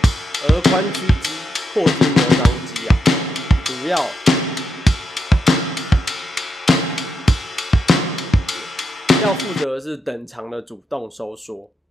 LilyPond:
\new DrumStaff \with { instrumentName = "Drums" } \drummode { \time 4/4 \tempo 4 = 99 <bd cymr>8 cymr16 bd16 <cymr sn>8 cymr16 bd16 cymr8 cymr8 sn16 sn16 sn16 sn16 | <bd cymr>8 cymr16 bd16 <cymr sn>8 cymr16 bd16 cymr8 cymr8 <cymr sn>8 cymr8 | <bd cymr>8 cymr16 bd16 <cymr sn>8 cymr16 bd16 cymr8 cymr8 <cymr sn>8 cymr8 | <bd cymr>8 cymr16 bd16 <cymr sn>8 cymr16 bd16 cymr8 cymr8 <cymr sn>16 sn16 cymr16 sn16 | }